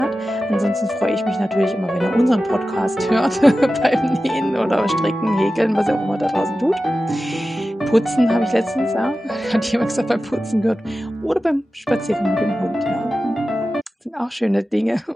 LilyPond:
<<
  \new Staff \with { instrumentName = "Grand piano" } { \time 4/4 \key d \major \tempo 4 = 122 cis''8 e''16 d''16 cis''16 e''8 d''16 e''8 fis''8 e''16 d''8 cis''16 | b'16 a'8 g'16 fis'8 g'8 a'16 fis'8 g'16 a'16 b'16 e''16 fis''16 | g''8. a''4 b''16 cis'''8. b''16 a''8. g''16 | fis''8. g''16 a''8. fis''16 g''4. r8 |
d''8 fis''16 e''16 d''16 fis''8 d''16 e''8 d''8 cis''16 b'16 cis''8 | cis''4 d''2~ d''8 r8 | \key d \minor d''8 f''16 e''16 d''16 f''8 e''16 f''8 g''8 f''16 e''8 d''16 | }
  \new Staff \with { instrumentName = "Grand piano" } { \clef bass \time 4/4 \key d \major a4 b4 a4 g4 | fis4 a4 fis4 d4 | e4 g8 fis8 e2 | d4 fis4 e8 d8 e8 g8 |
d4 fis4 g4 a4 | <d a a'>4 a,4 d,4 r4 | \key d \minor d16 d'16 f'16 d'16 d16 a16 f'16 d'16 d16 a16 f'16 d'16 d16 a16 f'16 d'16 | }
>>